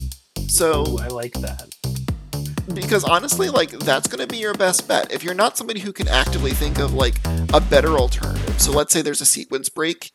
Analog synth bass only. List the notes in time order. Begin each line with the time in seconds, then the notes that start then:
0.36 G1
0.73 C2
0.85 C2
1.35 C2
1.84 C2
2.33 D2
2.70 D2
2.82 D2
3.31 F2
3.80 D2
4.30 C2
4.67 D2
4.79 D2
5.28 D1
6.26 C2
6.64 C2
6.76 C2
7.25 E2
7.74 C2
8.23 G1
8.60 C2
8.72 C2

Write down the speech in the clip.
So Ooh, I like that. because honestly like that's going to be your best bet if you're not somebody who can actively think of like a better alternative so let's say there's a sequence break